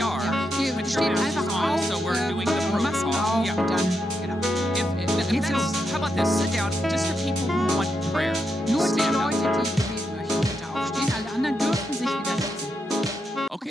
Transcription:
Already playing: F#2 E3 A3 F#4 G#4 E5 G#5
0.00 shekere
0.19 shekere
0.32 C#4
0.51 C#4, closed hi-hat, shekere
0.65 shekere
0.84 shekere
0.97 A3 C#4 E4 G#4
1.16 closed hi-hat, shekere
1.29 shekere
1.49 closed hi-hat, shekere
1.62 E4
1.81 closed hi-hat, shekere
1.94 shekere
2.14 closed hi-hat, shekere
2.46 A3 C#4 E4 G#4, shekere
2.60 shekere
2.79 shekere
2.92 C#4
3.12 C#4, closed hi-hat, shekere
3.25 shekere
3.45 shekere
3.58 A3 C#4 E4 G#4
3.77 closed hi-hat, shekere
3.90 shekere
4.10 closed hi-hat, shekere
4.43 B3, closed hi-hat, shekere
4.56 C#4, shekere
4.74 closed hi-hat, shekere
5.08 A3 C#4 E4 G#4, closed hi-hat, shekere
5.21 shekere
5.41 shekere
5.53 C#4
5.73 C#4, closed hi-hat, shekere
5.86 shekere
6.06 shekere
6.18 A3 C#4 E4 G#4
6.38 closed hi-hat, shekere
6.47 closed hi-hat
6.51 shekere
6.58 closed hi-hat
6.71 closed hi-hat, shekere
6.84 E4
7.03 closed hi-hat, shekere
7.17 shekere
7.36 closed hi-hat, shekere
7.49 F#4
7.69 A3 C#4 E4 G#4, closed hi-hat, shekere
7.82 shekere
8.02 shekere
8.14 E4
8.34 closed hi-hat, shekere
8.47 shekere
8.67 shekere
8.79 A3 C#4 E4 G#4
8.99 A3 C#4 E4 G#4 A4, closed hi-hat, shekere
9.12 A4, shekere
9.31 A3 C#4 E4 G#4, closed hi-hat, shekere
9.45 A3 C#4 E4 G#4
9.65 closed hi-hat, shekere
9.77 G#4, kick, snare, shekere
9.97 closed hi-hat, shekere
10.29 A3 C#4 E4 G#4, closed hi-hat, shekere
10.43 kick, snare, shekere
10.63 shekere
10.75 C#4
10.95 C#4, shekere
11.02 closed hi-hat
11.08 kick, snare, shekere
11.27 shekere
11.60 A3 C#4 E4 G#4, closed hi-hat, shekere
11.73 kick, snare, shekere
11.92 closed hi-hat, shekere
12.06 C#4
12.24 C#4, closed hi-hat, shekere
12.38 kick, snare, shekere
12.58 closed hi-hat, shekere
12.90 A3 C#4 E4 G#4, closed hi-hat, shekere
13.03 kick, snare, shekere
13.24 shekere
13.36 C#4

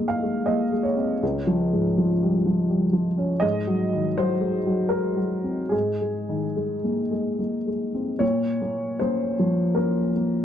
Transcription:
Already playing: G#2 D#3 G#3 A#3 D#5
0.08 F5
0.23 G#3
0.46 A#3 D#5
0.72 G#3
0.83 C#5
0.97 C4
1.23 C#2
1.47 F3
1.73 G#2
1.98 F3
2.22 G3
2.46 F3
2.70 G3
2.93 F3
3.18 C#4
3.40 G#2 D#5
3.67 F#3
3.93 D#3
4.18 F#3 C5
4.41 G#3
4.66 F#3
4.89 G#3 A#4
5.16 F#3
5.44 C4
5.69 G#2 G#4
6.01 G#3
6.29 D#3
6.56 G#3
6.84 A#3
7.11 G#3
7.39 A#3
7.67 G#3
7.94 C4
8.19 A#2 C#5
8.62 A#3
8.99 A#3 C#4 C5
9.39 F3
9.75 A#3 C#4 A#4
10.16 A#3

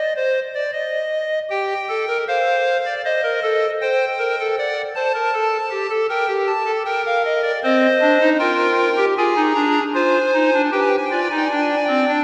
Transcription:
Already playing: D#5
0.16 C5
0.55 D5
0.72 D#5
1.50 G4 G5
1.89 A4
2.08 A#4
2.28 C5 F5
2.86 D5
3.05 C5 D#5
3.23 A#4
3.43 A4
3.81 C5 G5
4.19 A#4
4.40 A4
4.58 D5 F#5
4.95 C5 A5
5.15 A#4
5.34 A4
5.70 G4
5.90 A4
6.09 A#4 G5
6.28 G4
6.47 A5
6.66 A4
6.85 A#4 G5
7.06 F5
7.25 D#5
7.43 D5
7.63 C4 C5 D#5
8.01 D4
8.20 D#4
8.39 F4 A#4 G5
8.97 G4
9.17 F4 G#4 G#5
9.36 D#4
9.55 D4 A#5
9.94 F4 C5 G#5
10.33 D#4
10.53 D4
10.72 G4 B4 G5
10.80 G#5
10.88 G5
10.96 G#5
11.05 G5
11.11 F4 D5 G#5
11.21 G5
11.29 D#4 G#5
11.37 G5
11.45 G#5
11.51 D4 G5
11.61 G#5
11.69 G5
11.76 G#5
11.84 C4 G5
12.07 D4

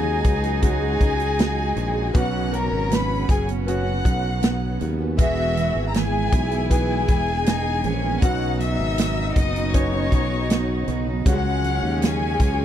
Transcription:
Already playing: D#2 C#3 F#3 G#3 C#4 D#4 F#4 G#4 G#5
0.05 C#4 F#4 G#4
0.24 C#2, kick, closed hi-hat
0.43 C#4 F#4 G#4, closed hi-hat
0.62 G#3 C#4 F#4 G#4 G#5, kick, closed hi-hat
0.81 C#4 F#4 G#4
1.00 C#2 F#3 C#4 F#4 G#4, kick, closed hi-hat
1.20 closed hi-hat
1.38 C#3 F#3 C#4 F#4 G#4, snare, closed hi-hat
1.75 A#1 F#3 C#4 F#4 G#4, closed hi-hat
1.94 C#4 F#4 G#4
2.13 B1 B2 C#3 F#3 B3 C#4 F#4 F#5 F#6, kick, closed hi-hat
2.51 F#3 B3 C#4 F#4 A#4 A#5, closed hi-hat
2.72 G#1
2.89 B2 F#3 B3 C#4 F#4 B4 B5, snare, closed hi-hat
3.08 B3 C#4 F#4
3.29 F#1 G#4 G#5, kick, closed hi-hat
3.46 B3 C#4 F#4, closed hi-hat
3.66 B3 C#4 F#4 F#5 F#6, closed hi-hat
3.84 B3 C#4 F#4
4.02 B1 F#3 B3 C#4 F#4, kick, closed hi-hat
4.41 B2 F#3 B3 C#4 F#4, snare, closed hi-hat
4.80 D#2 F#3 B3 C#4 F#4, closed hi-hat
4.98 B3 C#4 F#4
5.18 E1 E3 G#3 B3 E4 F#4 G#4 E5 E6, kick, closed hi-hat
5.56 E3 B3 E4 G#4, closed hi-hat
5.75 G#1
5.89 A#5
5.93 E3 B3 E4 G#4 G#5, snare, closed hi-hat
6.13 B3 E4 G#4
6.32 B1, kick, closed hi-hat
6.51 B3 E4 G#4, closed hi-hat
6.70 E3 B3 G#4 G#5, kick, closed hi-hat
6.89 B3 E4 G#4
7.08 E1 E3 B3 E4 G#4, kick, closed hi-hat
7.46 E3 B3 D#4 G#4, snare, closed hi-hat
7.83 A#1 E3 B3 C#4 E4 G#4, closed hi-hat
8.03 B3 E4 G#4
8.22 B1 B2 C#3 F#3 B3 C#4 D#4 F#4 F#5 F#6, kick, closed hi-hat
8.59 F#3 B3 C#4 F#4 E5 E6, closed hi-hat
8.79 G#1
8.98 B2 F#3 B3 C#4 F#4, snare, closed hi-hat
9.17 B3 C#4 F#4
9.36 F#1 D#5 D#6, kick, closed hi-hat
9.55 B3 C#4 F#4, closed hi-hat
9.73 B3 C#4 D#4 C#5 C#6, kick, closed hi-hat
9.92 B3 C#4 F#4
10.12 B1 F#3 B3 C#4 F#4, kick, closed hi-hat
10.50 B2 F#3 B3 C#4 F#4, snare, closed hi-hat
10.88 B1 F#3 B3 C#4 F#4, closed hi-hat
11.07 B3 C#4 F#4
11.26 C#2 C#3 F#3 G3 G#3 C#4 F#4 G#4 F#6, kick, closed hi-hat
11.30 G#3 F#5
11.64 F#3 C#4 F#4 G#4, closed hi-hat
11.83 D#2
12.01 C#3 F#3 C#4 F#4 G#4 G#5, snare, closed hi-hat
12.21 F#4 G#4
12.40 C#2, kick, closed hi-hat
12.59 C#4 F#4 G#4

